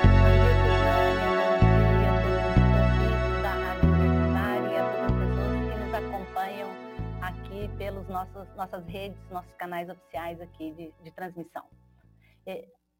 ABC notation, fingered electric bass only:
X:1
M:4/4
L:1/8
Q:1/4=95
K:F#m
V:1 name="Fingered electric bass" clef=bass
F,,,4 z A,,,3 | B,,,4 E,,2 z2 | B,,,4 z2 A,,,2 | F,,,4 A,,,2 z2 |
F,,,4 z B,,, A,,,2 |]